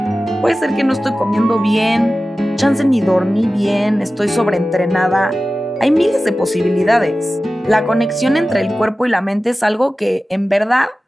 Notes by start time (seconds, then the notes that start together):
Already playing: G#3 B3 F4
0.05 G#2
0.11 F5
0.26 A3 D4 F4 F#5
0.53 A5
0.69 G#3 C#4 E4
0.73 G5
0.91 A2
0.96 G#5
1.14 B5
1.33 G#3 C#4 E4
1.38 C#6
1.57 A5
1.75 E3
1.80 G#5
1.95 G#3 C#4 E4 C#5
2.38 G#3 C#4 E4
2.58 A2 G#3 C#4 E4
3.01 G#3 C#4 E4
3.42 B2 A3 C4 D#4
3.64 A3 C4 D#4
4.27 E3 D4 F#4 G#4
4.51 B4
4.90 D4 F#4 G#4
5.11 B2
5.15 D5
5.32 D4 F#4 G#4
5.76 C#5
5.96 A3 C#4 E4 G#4
6.19 B4
6.39 A4
6.59 C#4 E4 G#4
6.80 E3 A4
7.01 C#4 E4
7.43 A3 B3 F#4
7.64 D3 B4
7.87 D5
8.27 A3 B3 F#4
8.48 A2 E5
8.69 A3 B3 F#4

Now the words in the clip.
Puede ser que no estoy comiendo bien, chance ni dormí bien, estoy sobreentrenada. Hay miles de posibilidades. La conexión entre el cuerpo y la mente es algo que en verdad